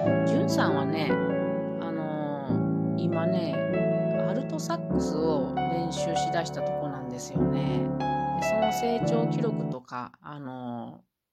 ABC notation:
X:1
M:4/4
L:1/8
Q:"Swing" 1/4=98
K:A
V:1 name="Grand piano"
c E =G B c4 | z2 e c e c z2 | z2 f d f d z2 | z2 g e f d z2 |]
V:2 name="Grand piano" clef=bass
[A,,E,=G,C]3 [F,A,C]4- [F,A,C] | [A,,E,=G,C]4 [E,F,A,]4 | [D,,D,F,=C]8 | [D,,D,F,=C]4- [D,,D,F,C] [D,E,A,]3 |]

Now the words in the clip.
じゅんさんはね、あの今ね、アルトサックスを練習しだしたとこなんですよね。で、その成長記録とか、あの